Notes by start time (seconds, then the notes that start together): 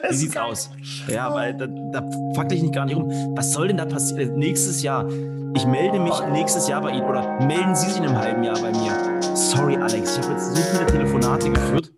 0.22 C#3, shaker
0.41 C#4
0.55 shaker
0.66 F5
0.74 shaker
0.89 shaker
1.06 A#4
1.22 shaker
1.41 shaker
1.55 shaker
1.89 shaker
2.07 shaker
2.22 shaker
2.56 shaker
2.74 shaker
2.89 shaker
3.22 shaker
3.41 shaker
3.55 shaker
3.89 shaker
4.08 shaker
4.22 shaker
4.55 shaker
4.74 shaker
4.89 shaker
5.22 shaker
5.41 shaker
5.55 C3 G#3, shaker
5.85 D#3 C5, shaker
6.07 F#3, shaker
6.21 C3, shaker
6.40 D#3
6.46 D#4
6.55 F#3, shaker
6.70 F#5, shaker
6.88 C3, shaker
7.07 D#3
7.22 shaker
7.41 shaker
7.55 F#3, shaker
7.89 shaker
8.07 C3, shaker
8.22 A#2 F#3, shaker
8.55 C#3, shaker
8.74 D#3, shaker
8.78 shaker
8.82 shaker
8.85 A#2, shaker
8.89 shaker
8.98 shaker
9.03 C#3, shaker
9.17 A#4
9.22 D#3, shaker
9.41 shaker
9.55 A#2, shaker
9.74 C#3
9.89 shaker
10.07 C#4, shaker
10.22 F#3, shaker
10.55 C#3, shaker
10.58 shaker
10.61 shaker
10.63 shaker
10.66 shaker
10.69 shaker
10.72 F#3, shaker
10.74 shaker
10.87 C#2 A#2 C#3 A#4, kick, open hi-hat, shaker
11.22 C#3, open hi-hat, shaker
11.40 C#2 F3, open hi-hat, shaker
11.48 F5
11.55 A#2, kick, snare, open hi-hat, shaker
11.70 C#4
11.74 C#3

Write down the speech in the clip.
Wie sieht's geil. aus? Ja, weil da, da fackel ich nicht gar nicht um. Was soll denn da passieren? Äh, nächstes Jahr. Ich melde mich oh. nächstes Jahr bei Ihnen oder melden Sie sich in einem halben Jahr bei mir. Sorry, Alex, ich habe jetzt so viele Telefonate geführt.